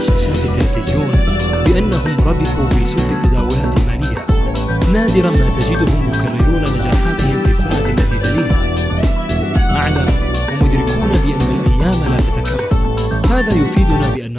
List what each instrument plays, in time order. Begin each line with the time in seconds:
Already playing: violin section B4
0.07 picked electric bass E1, tine electric piano E3, string section G3 F#5 E6, clean electric guitar E4, kick, crash, tambourine, cabasa
0.22 clean electric guitar E5, muted conga, cabasa
0.34 clean electric guitar B3, open hi-hat, tambourine, high conga, cabasa
0.48 picked electric bass E1, clean electric guitar D4, tambourine, muted conga, cabasa
0.60 clean electric guitar B3, violin section C#5, kick, snare, tambourine, cabasa
0.75 clean electric guitar E4, cabasa
0.86 picked electric bass E1, tine electric piano E3 G3 B3 D4 F#4, clean electric guitar E3, open hi-hat, tambourine, muted conga, high conga, cabasa
1.01 clean electric guitar F#4, tambourine, cabasa
1.13 clean electric guitar E3, violin section D5, muted picked electric bass stroke, kick, tambourine, muted conga, cabasa
1.27 picked electric bass E1, clean electric guitar E5, tambourine, low conga, cabasa
1.39 tine electric piano E3 G3 B3 D4 F#4, clean electric guitar E4, open hi-hat, tambourine, cabasa
1.53 clean electric guitar D4, cross-stick, tambourine, muted conga, cabasa
1.66 picked electric bass B1, clean electric guitar E4, violin section B4, kick, snare, tambourine, cabasa
1.79 clean electric guitar B4, muted conga, cabasa
1.92 clean electric guitar A3, string section B4 A5, open hi-hat, tambourine, cabasa
2.06 clean electric guitar F#4, cross-stick, tambourine, high conga, cabasa
2.18 picked electric bass B1, tine electric piano D3 F#3 A3 B3 F#4, clean electric guitar B3, violin section F#4, kick, tambourine, muted conga, cabasa
2.32 clean electric guitar B4, cabasa
2.44 clean electric guitar F#3, open hi-hat, tambourine, muted conga, high conga, cabasa
2.58 picked electric bass B1, clean electric guitar A3, tambourine, cabasa
2.71 clean electric guitar F#3, kick, snare, tambourine, cabasa
2.85 clean electric guitar B3, open hi-hat, muted conga, cabasa
2.97 picked electric bass B1, clean electric guitar B2, tine electric piano D3 F#3 A3 B3 F#4, open hi-hat, tambourine, high conga, cabasa
3.11 clean electric guitar C#4, tambourine, muted conga, low conga, cabasa
3.23 clean electric guitar B2, kick, tambourine, cabasa
3.37 picked electric bass B1, clean electric guitar B4, tambourine, low conga, cabasa
3.50 clean electric guitar B3, open hi-hat, tambourine, muted conga, cabasa
3.63 tine electric piano D3 F#3 A3 B3 F#4, clean electric guitar A3, cross-stick, tambourine, high conga, low conga, cabasa
3.76 picked electric bass B1, clean electric guitar B3, kick, snare, tambourine, muted conga, cabasa
3.90 clean electric guitar F#4, cabasa
4.02 clean electric guitar A3, open hi-hat, tambourine, cabasa
4.16 clean electric guitar F#4, cross-stick, tambourine, muted conga, cabasa
4.28 picked electric bass A1, tine electric piano E3 G3 A3 C#4 G4, clean electric guitar A4, string section A4 G5 C#6, violin section A4, kick, tambourine, cabasa
4.42 clean electric guitar A5, muted conga, cabasa
4.48 violin section C#5
4.55 clean electric guitar E4, violin section B4, open hi-hat, tambourine, high conga, cabasa
4.68 picked electric bass A1, clean electric guitar G4, tambourine, cabasa
4.81 clean electric guitar E4, kick, snare, tambourine, muted conga, cabasa
4.95 clean electric guitar A4, cabasa
5.07 picked electric bass A1, tine electric piano E3 G3 A3 C#4 G4, clean electric guitar A3, violin section A4, open hi-hat, tambourine, muted conga, high conga, cabasa
5.21 clean electric guitar B4, tambourine, cabasa
5.34 clean electric guitar A3, muted picked electric bass stroke, kick, tambourine, cabasa
5.48 picked electric bass A1, clean electric guitar A5, tambourine, muted conga, low conga, cabasa
5.60 tine electric piano E3 G3 A3 C#4 G4, clean electric guitar A4, open hi-hat, tambourine, cabasa
5.74 clean electric guitar G4, cross-stick, tambourine, muted conga, cabasa
5.87 picked electric bass A1, violin section E4, clean electric guitar A4, kick, snare, tambourine, cabasa
6.00 clean electric guitar E5, cabasa
6.13 clean electric guitar G4, open hi-hat, tambourine, muted conga, cabasa
6.26 clean electric guitar E5, cross-stick, tambourine, high conga, cabasa
6.38 picked electric bass G1, tine electric piano E3 G3 B3 D4, clean electric guitar G4, violin section G4, string section B4 E6, kick, tambourine, muted conga, cabasa
6.53 clean electric guitar G5, cabasa
6.65 clean electric guitar D4, open hi-hat, tambourine, high conga, cabasa
6.79 picked electric bass G1, clean electric guitar F#4, tambourine, muted conga, cabasa
6.92 clean electric guitar D4, kick, snare, tambourine, cabasa
7.06 clean electric guitar G4, open hi-hat, muted conga, cabasa
7.18 picked electric bass G1, tine electric piano E3 G3 B3 D4 G4, clean electric guitar G3, open hi-hat, tambourine, high conga, cabasa
7.32 clean electric guitar A4, tambourine, low conga, cabasa
7.44 clean electric guitar G3, kick, tambourine, muted conga, cabasa
7.58 picked electric bass G1, clean electric guitar G5, tambourine, low conga, cabasa
7.70 tine electric piano E3 G3 B3 D4 G4, violin section A4, clean electric guitar G5, snare, open hi-hat, tambourine, muted conga, cabasa
7.84 clean electric guitar B4, cross-stick, tambourine, high conga, low conga, cabasa
7.97 picked electric bass G1, clean electric guitar G3, violin section B4, kick, snare, tambourine, cabasa
8.11 clean electric guitar G4, tambourine, muted conga, cabasa
8.23 tine electric piano E3 G3 B3 D4 B4, clean electric guitar G4, violin section D5, open hi-hat, tambourine, cabasa
8.37 tine electric piano E3 G3 B3 D4 G4, clean electric guitar G4, cross-stick, tambourine, muted conga, cabasa
8.49 picked electric bass E1, tine electric piano E3 G3 B3 D4 F#4, string section G3 F#5 D6, clean electric guitar E4, kick, tambourine, cabasa
8.63 clean electric guitar E5, muted conga, cabasa
8.76 clean electric guitar B3, open hi-hat, tambourine, high conga, cabasa
8.90 picked electric bass E1, clean electric guitar D4, tambourine, muted conga, cabasa
9.02 clean electric guitar B3, violin section E5, kick, snare, tambourine, cabasa
9.16 clean electric guitar E4, cabasa
9.28 picked electric bass E1, tine electric piano E3 G3 B3 D4 F#4, clean electric guitar E3, open hi-hat, tambourine, muted conga, high conga, cabasa
9.42 clean electric guitar F#4, tambourine, cabasa
9.55 clean electric guitar E3, violin section F#5, muted picked electric bass stroke, kick, tambourine, muted conga, cabasa
9.69 picked electric bass E1, clean electric guitar E5, tambourine, low conga, cabasa
9.81 tine electric piano E3 G3 B3 D4 F#4, clean electric guitar E4, open hi-hat, tambourine, cabasa
9.95 clean electric guitar D4, cross-stick, tambourine, muted conga, cabasa
10.08 picked electric bass B1, clean electric guitar E4, violin section D5, kick, snare, tambourine, cabasa
10.21 clean electric guitar B4, muted conga, cabasa
10.34 clean electric guitar A3, string section B4 A5, open hi-hat, tambourine, cabasa
10.48 clean electric guitar F#4, cross-stick, tambourine, high conga, cabasa
10.60 picked electric bass B1, tine electric piano D3 F#3 A3 B3 F#4, clean electric guitar B3, violin section A4, kick, tambourine, muted conga, cabasa
10.74 clean electric guitar B4, cabasa
10.87 clean electric guitar F#3, open hi-hat, tambourine, muted conga, high conga, cabasa
11.01 picked electric bass B1, clean electric guitar A3, tambourine, cabasa
11.13 clean electric guitar F#3, kick, snare, tambourine, cabasa
11.27 clean electric guitar B3, open hi-hat, muted conga, cabasa
11.39 picked electric bass B1, clean electric guitar B2, tine electric piano D3 F#3 A3 B3 F#4, open hi-hat, tambourine, high conga, cabasa
11.53 clean electric guitar C#4, tambourine, muted conga, low conga, cabasa
11.66 clean electric guitar B2, kick, tambourine, cabasa
11.80 picked electric bass B1, clean electric guitar B4, tambourine, low conga, cabasa
11.92 clean electric guitar B3, violin section G4, open hi-hat, tambourine, muted conga, cabasa
12.06 tine electric piano D3 F#3 A3 B3 F#4, clean electric guitar A3, cross-stick, tambourine, high conga, low conga, cabasa
12.18 picked electric bass B1, clean electric guitar B3, violin section A4, kick, snare, tambourine, muted conga, cabasa
12.32 clean electric guitar F#4, cabasa
12.44 clean electric guitar A3, violin section B4, open hi-hat, tambourine, cabasa
12.58 clean electric guitar F#4, cross-stick, tambourine, muted conga, cabasa
12.70 picked electric bass A1, tine electric piano E3 G3 A3 C#4 G4, violin section A4, clean electric guitar A4, string section A4 C#6, kick, tambourine, cabasa
12.84 clean electric guitar A5, muted conga, cabasa
12.97 clean electric guitar E4, open hi-hat, tambourine, high conga, cabasa
13.11 picked electric bass A1, clean electric guitar G4, tambourine, cabasa
13.23 clean electric guitar E4, kick, snare, tambourine, muted conga, cabasa
13.37 clean electric guitar A4, cabasa
13.49 picked electric bass A1, tine electric piano E3 G3 A3 C#4 G4, clean electric guitar A3, violin section F#4, open hi-hat, tambourine, muted conga, high conga, cabasa
13.63 clean electric guitar B4, tambourine, cabasa
13.76 clean electric guitar A3, violin section G4, muted picked electric bass stroke, kick, tambourine, cabasa
13.90 picked electric bass A1, clean electric guitar A5, tambourine, muted conga, low conga, cabasa
14.02 tine electric piano E3 G3 A3 C#4 G4, clean electric guitar A4, open hi-hat, tambourine, cabasa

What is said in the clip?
شاشات التلفزيون بأنهم ربحوا في سوق التداولات المالية. نادرا ما تجدهم يكررون نجاحاتهم في السنة التي تليها. وهم أعلم ومدركون بأن الأيام لا تتكرر. هذا يفيدنا بأن